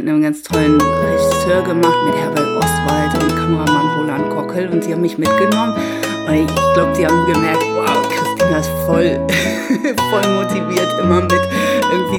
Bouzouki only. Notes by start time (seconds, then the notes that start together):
0.53 A4
0.80 C#5
1.31 C#5
1.83 B4
2.37 A4
2.62 G#4
2.88 G#4
3.15 A4
3.20 G#4
3.29 A4
3.67 B4
5.25 C#5
5.52 D#5
6.03 D#5
6.48 D#5
6.57 C#5
7.09 B4
7.34 A4
7.54 B4
7.61 A4
7.87 B4
7.95 B4
8.04 B4
8.10 B4
8.17 B4
8.25 B4
8.40 C#5
9.98 B4
10.23 D#5
10.77 D#5
11.30 C#5
11.82 B4